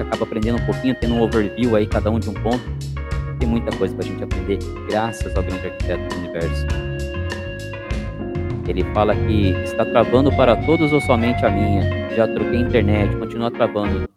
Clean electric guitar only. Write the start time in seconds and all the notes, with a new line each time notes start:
Already playing: F4 G#4
0.00 C4
0.11 muted clean electric guitar stroke
0.26 muted clean electric guitar stroke
0.56 C4 F4 G#4
0.71 C4 F4 G#4
1.02 muted clean electric guitar stroke
1.17 C4 F4 G#4
1.31 muted clean electric guitar stroke
1.61 C4 F4 A#4
1.76 muted clean electric guitar stroke
1.91 D#4 A#4 C#5
2.06 muted clean electric guitar stroke
2.21 muted clean electric guitar stroke
2.36 D#4 A#4 C#5
2.51 muted clean electric guitar stroke
2.67 muted clean electric guitar stroke
2.97 D#4 A#4 C#5
3.11 D#4 A#4 C#5
3.41 muted clean electric guitar stroke
3.56 D#4 A#4 C#5
3.71 muted clean electric guitar stroke
4.01 D#4 F#4 D#5
4.16 muted clean electric guitar stroke
4.31 C#4 F4 C5
4.47 muted clean electric guitar stroke
4.62 muted clean electric guitar stroke
4.76 C#4 F4 C5
4.92 muted clean electric guitar stroke
5.07 muted clean electric guitar stroke
5.36 C#4 F4 C5
5.52 C#4 F4 C5
5.80 muted clean electric guitar stroke
5.95 C#4 F4 C5
6.09 muted clean electric guitar stroke
6.39 C#4 F4 C#5
6.53 muted clean electric guitar stroke
6.68 D#4 F4 C5
6.84 muted clean electric guitar stroke
6.99 muted clean electric guitar stroke
7.14 D#4 F4 C5
7.29 muted clean electric guitar stroke
7.44 muted clean electric guitar stroke
7.73 D#4 F4 C5
7.89 D#4 F4 C5
8.19 muted clean electric guitar stroke
8.35 D#4 F4 C5
8.50 muted clean electric guitar stroke
8.64 muted clean electric guitar stroke
8.80 D#4 F4 C#5
8.95 D#4 F4 C5
9.11 C#4 F4 A#4
9.41 muted clean electric guitar stroke
9.55 C#4 F4 C5
9.70 muted clean electric guitar stroke
9.99 C#4 F4 C5
10.14 muted clean electric guitar stroke
10.29 muted clean electric guitar stroke
10.43 C#4 F4 A#4
10.57 muted clean electric guitar stroke
10.72 muted clean electric guitar stroke
11.02 muted clean electric guitar stroke
11.18 C#4 F4 A#4
11.33 muted clean electric guitar stroke
11.46 C#4 F4 A#4
11.77 muted clean electric guitar stroke
11.92 C#4 F4 C5
12.08 muted clean electric guitar stroke
12.37 C#4 F4 C5
12.66 muted clean electric guitar stroke
12.80 muted clean electric guitar stroke
12.95 C#4 F4 C5
13.10 muted clean electric guitar stroke
13.40 muted clean electric guitar stroke
13.54 C#4 F4 A#4
13.70 muted clean electric guitar stroke
13.84 D#4 G#4 A#4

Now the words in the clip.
acaba aprendendo um pouquinho, tendo um overview aí, cada um de um ponto. Tem muita coisa para a gente aprender, graças ao grande arquiteto do universo. Ele fala que está travando para todos ou somente a minha. Já troquei internet, continua travando.